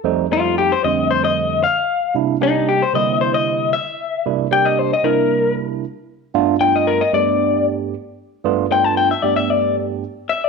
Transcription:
X:1
M:4/4
L:1/16
Q:1/4=114
K:Cmix
V:1 name="Clean electric guitar"
z2 F2 G c _e2 c e3 f4 | z2 _E2 G c _e2 c e3 =e4 | z2 g _e c e B4 z6 | z2 g _e B e d4 z6 |
z2 g a g e d e d2 z4 e d |]
V:2 name="Tine electric piano"
[F,,G,A,C_E]2 [F,,G,A,CE]3 z [F,,D,G,A,C]6 z4 | [C,G,B,DE]2 [C,G,B,DG]3 z [C,D,G,B,E]6 z4 | [C,G,B,DE]2 [C,G,B,DG]3 z [C,G,B,DE]6 z4 | [G,,A,=B,DF]2 [G,,A,B,DF]3 z [G,,A,B,DG]6 z4 |
[G,,A,=B,DF]2 [G,,A,B,DF]3 z [G,,A,B,DG]6 z4 |]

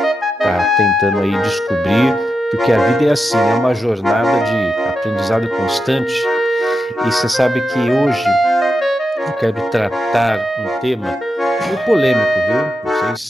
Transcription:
X:1
M:4/4
L:1/16
Q:1/4=164
K:Bbm
V:1 name="Clarinet"
e2 a2 e2 a6 A2 B2- | B2 d4 B8- B2- | B12 z4 | e6 d4 B4 A2 |
B12- B2 z2 | c6 e2 f2 f4 e2 | d2 e2 d2 d2 B2 B2 d3 z | e6 z4 B4 d2 |
e12- e2 z2 |]
V:2 name="Accordion"
z4 [CEA]2 z6 [CEA]2 [CEA]2 | z4 [DFB]2 z6 [DFB]2 [DFc]2 | z4 [DFB]2 z6 [DFB]2 [DFB]2 | z4 [DFB]2 z2 [DFB]2 z2 [DFB]2 z2 |
z4 [EGB]2 z2 [EGB]2 z2 [EGB]2 z2 | z4 [CF=A]2 z2 [CFA]2 z2 [CFc]2 z2 | z4 [DFB]2 z2 [DFB]2 z2 [DFB]2 z2 | z4 [DFB]2 z2 [DFc]2 z2 [DFd]2 z2 |
z4 [EGB]2 z2 [EGB]2 z2 [EG=A]2 z2 |]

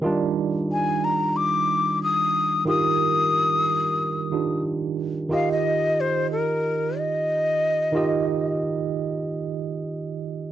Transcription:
X:1
M:4/4
L:1/16
Q:"Swing 16ths" 1/4=91
K:Eb
V:1 name="Flute"
z4 a2 b2 d'4 e'4 | e'12 z4 | f e3 c2 B4 e6- | e4 z12 |]
V:2 name="Tine electric piano"
[E,G,DEF]16 | [E,EFGB]8- [E,EFGB]2 [E,DEFG]6 | [E,EFGe]16 | [E,EFGe]16 |]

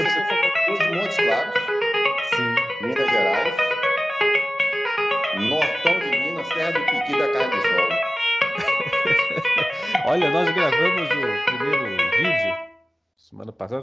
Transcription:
X:1
M:6/8
L:1/16
Q:3/8=78
K:B
V:1 name="Clean electric guitar"
G2 A c e c d e c G B2 | B G A G c d A2 c B A G | G2 A B d B c d c G c2 | c G A G c d B2 c B A G |
c2 B d c B f d G2 B c | A c e c A2 c G c B c A | c2 B d c B f d G2 B c | A c d B G2 B G c B c A |
E2 z8 z2 |]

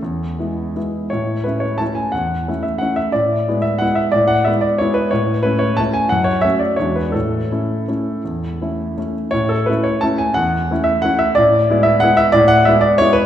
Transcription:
X:1
M:3/4
L:1/8
Q:1/4=178
K:A
V:1 name="Grand piano"
e4 z2 | c2 B c a g | f3 e f e | d3 e f e |
d f e d c B | c2 B c a g | f c e d c B | A6- |
A4- A z | c A B c a g | f3 e f e | d3 e f e |
d f e d c B |]
V:2 name="Grand piano"
E,,2 [G,B,E]2 [G,B,E]2 | A,,2 [A,CE]2 [A,CE]2 | E,,2 [A,CE]2 [A,CE]2 | A,,2 [G,B,E]2 [G,B,E]2 |
A,,2 [G,B,E]2 [G,B,E]2 | A,,2 [A,CE]2 [A,CE]2 | F,,2 [A,CF]2 [E,,G,DF]2 | A,,2 [A,CE]2 [A,CE]2 |
E,,2 [A,CE]2 [A,CE]2 | A,,2 [A,CE]2 [A,CE]2 | E,,2 [A,CE]2 [A,CE]2 | A,,2 [G,B,E]2 [G,B,E]2 |
A,,2 [G,B,E]2 [G,B,E]2 |]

